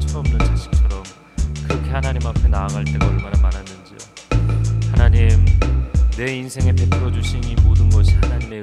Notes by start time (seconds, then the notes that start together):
Already playing: D2
0.08 shaker
0.25 kick, open hi-hat, claves, shaker
0.40 A1, cross-stick, open hi-hat, shaker
0.73 kick, shaker
0.90 open hi-hat, shaker
1.05 open hi-hat, shaker
1.38 D2, shaker
1.56 open hi-hat, shaker
1.70 cross-stick, open hi-hat, shaker
2.03 claves, shaker
2.21 open hi-hat, shaker
2.36 D2, kick, open hi-hat, shaker
2.54 shaker
2.69 shaker
2.86 open hi-hat, claves, shaker
3.01 A1, cross-stick, open hi-hat, shaker
3.19 claves
3.34 kick, shaker
3.52 open hi-hat, shaker
3.67 open hi-hat, shaker
3.99 shaker
4.17 open hi-hat, shaker
4.31 A1, cross-stick, open hi-hat, shaker
4.49 cross-stick
4.64 shaker
4.82 open hi-hat, shaker
4.96 F1, kick, open hi-hat, shaker
5.15 shaker
5.30 shaker
5.47 kick, open hi-hat, claves, shaker
5.62 C2, cross-stick, open hi-hat, shaker
5.94 kick, shaker
6.12 open hi-hat, shaker
6.27 open hi-hat, shaker
6.60 F1, shaker
6.77 open hi-hat, shaker
6.92 cross-stick, open hi-hat, shaker
7.25 claves, shaker
7.43 open hi-hat, shaker
7.57 F1, kick, open hi-hat, shaker
7.76 open hi-hat, shaker
7.91 shaker
8.08 kick, open hi-hat, claves, shaker
8.23 C2, cross-stick, open hi-hat, shaker
8.41 open hi-hat, claves, shaker